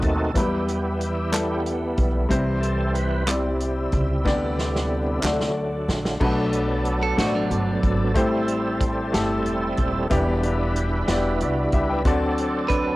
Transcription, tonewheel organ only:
0.00 0.31 D#3 soft
0.00 0.31 A3 soft
0.00 0.32 C4 medium
0.00 0.32 D#4 medium
0.00 0.31 F#4 medium
0.00 0.36 A4 medium
0.36 2.27 E3 soft
0.36 2.28 G3 soft
0.36 2.28 B3 soft
0.36 1.63 E4 soft
0.36 1.62 G4 medium
2.29 3.24 E3 soft
2.29 3.24 G3 soft
2.29 3.24 C4 soft
2.61 2.96 A4 medium
2.95 3.29 B4 medium
3.28 5.52 C3 medium
3.28 4.25 G3 medium
3.28 5.52 E4 medium
4.26 5.20 D3 soft
4.26 5.20 G3 soft
4.26 5.21 B3 soft
5.24 6.18 D3 soft
5.24 6.18 F#3 soft
5.24 6.18 A3 medium
6.20 8.12 F#3 medium
6.20 8.12 B3 medium
6.20 8.12 D4 medium
6.20 6.27 G#4 medium
6.27 8.15 A4 medium
8.17 10.07 G3 medium
8.17 10.08 C4 medium
8.17 10.08 E4 medium
8.17 10.08 A4 medium
10.11 12.03 G3 medium
10.11 12.02 D4 medium
10.11 12.02 E4 medium
10.11 12.03 B4 medium
12.06 12.96 F#3 medium
12.06 12.96 C4 medium
12.06 12.96 D4 medium
12.06 12.96 A4 medium

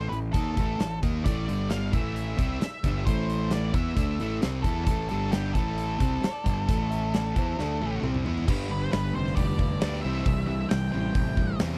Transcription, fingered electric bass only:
0.11 0.33 A1 medium
0.34 0.56 D#2 medium
0.58 0.79 A1 medium
0.80 1.02 A1 medium
1.02 1.24 D#2 medium
1.25 1.47 A1 medium
1.49 1.91 G1 medium
1.93 2.36 A1 medium
2.39 2.60 C2 medium
2.63 muted fingered electric bass stroke soft
2.84 3.05 G1 medium
3.07 3.71 A1 medium
3.74 3.95 E2 medium
3.97 4.18 D2 medium
4.21 4.42 A1 medium
4.44 4.64 C2 medium
4.65 4.86 E2 medium
4.86 5.08 A1 medium
5.12 5.53 G1 medium
5.55 5.97 A1 medium
6.01 6.22 C2 medium
6.23 muted fingered electric bass stroke soft
6.46 6.67 G1 medium
6.69 7.32 A1 medium
7.36 7.57 E2 medium
7.59 7.79 D2 medium
7.82 8.02 A1 medium
8.03 8.24 C2 medium
8.26 8.47 E2 medium
8.48 8.85 G1 medium
8.93 9.12 G1 medium
9.17 9.35 F1 medium
9.37 9.75 F1 medium
9.83 10.01 D2 medium
10.05 10.23 C2 medium
10.26 10.64 C2 loud
10.72 10.91 C2 medium
10.94 11.13 A1 medium
11.15 11.53 A1 medium
11.61 11.77 E2 medium

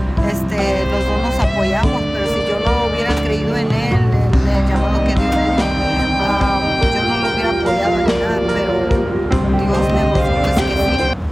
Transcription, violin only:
0.62 1.45 C5 medium
1.44 1.84 E5 medium
1.86 3.89 D5 medium
4.77 5.15 D#5 medium
5.19 5.62 F5 medium
5.60 6.42 G5 medium
6.43 7.63 G5 loud
7.68 8.11 F5 medium
8.10 9.02 D5 medium
9.79 10.21 D#5 medium
10.19 10.61 F5 medium
10.60 11.14 G5 medium

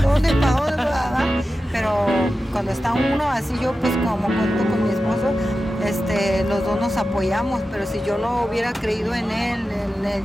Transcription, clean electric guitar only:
0.30 0.50 C#4 medium
0.30 0.50 E4 medium
0.30 0.51 A4 medium
0.30 0.51 C#5 medium
1.18 1.38 B3 loud
1.18 1.39 E4 loud
1.18 1.39 G#4 medium
1.18 1.39 C#5 loud
2.07 2.27 B3 medium
2.07 2.27 E4 medium
2.07 2.27 G#4 medium
2.07 2.27 C#5 medium
2.95 3.15 B3 medium
2.95 3.15 E4 medium
2.95 3.16 G#4 loud
2.95 3.16 C#5 medium
3.83 4.03 B3 medium
3.83 4.04 E4 medium
3.83 4.04 G#4 medium
3.83 4.04 C#5 medium
4.09 muted clean electric guitar stroke soft
4.26 7.76 A3 medium
4.26 7.79 E4 medium
4.26 7.80 F#4 medium
4.31 7.81 C#5 medium

